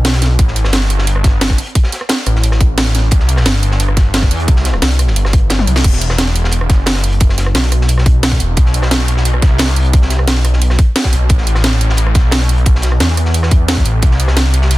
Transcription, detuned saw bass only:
Already playing: B1
0.39 A1
0.73 G1
2.26 A1
2.78 A1
3.12 C2
3.46 G1
4.31 E2
4.48 C2
4.82 C2
5.16 G1
5.67 C2
5.84 E1
6.70 F#1
7.55 B1
8.40 E1
8.57 B1
9.42 C2
10.28 B1
11.13 B1
11.30 A1
12.15 B1
13.00 E2
13.85 A1
14.03 C2

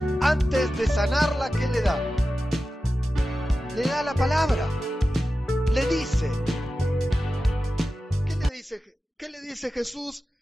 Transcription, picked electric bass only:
Already playing: D2
0.22 D2
0.87 C#2
1.53 A1
1.86 B1
2.18 B1
2.84 B1
3.50 A1
4.16 F#1
4.49 G1
5.02 G1
5.16 B1
5.49 B1
6.13 A1
6.79 F#1
7.13 G1
7.45 G1
8.11 G1

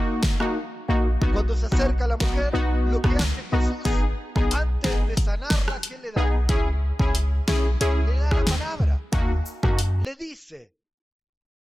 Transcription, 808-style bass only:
0.89 A#1
1.22 B1
1.72 B1
2.20 A#1
2.54 B1
3.04 C#2
3.52 B1
3.85 G#1
4.36 B1
4.84 G#1
6.16 B1
6.49 C#2
6.99 C#2
7.48 B1
7.81 C#2
8.31 D#2
8.80 C#2
9.13 D#2
9.63 F#2

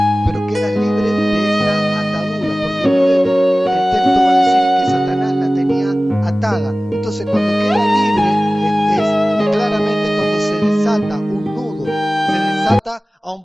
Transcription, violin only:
Already playing: G#5
0.80 D#5
2.45 D#5
2.85 C#5
3.26 C#5
3.66 F#5
7.27 C#5
7.36 D#5
7.76 A#5
8.17 G#5
8.57 G#5
8.99 E5
9.39 D#5
9.46 C#5
9.53 D#5
11.88 G5
12.70 G#5

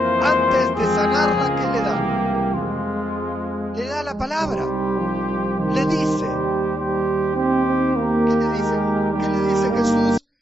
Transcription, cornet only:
Already playing: C5
0.76 G#4
1.64 F4
1.78 G#4
1.93 G4
2.53 F4
4.39 C5
5.58 C5
6.18 C5
6.78 C5
7.36 C5
7.96 A#4
9.13 A#4
9.72 A#4

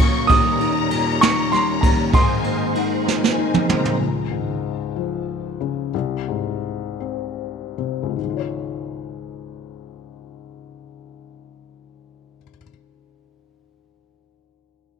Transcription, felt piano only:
Already playing: C#2 A#2 A#3
0.00 C#3
0.30 D#1 D#2
0.60 D#3
0.92 A#2
1.21 D#3
1.52 G3
1.84 D#3
2.14 G#1 G#2
2.46 C4
2.76 D#3
3.07 C4
3.39 D#4
3.69 C4
3.99 C#2
4.31 G#2
4.96 F3
5.61 C#3
5.94 C2
6.28 G#2
7.00 C4
7.78 C3
8.03 C#2
8.10 G#2
8.16 D#3
8.24 G#3
8.30 F4
8.37 C#5

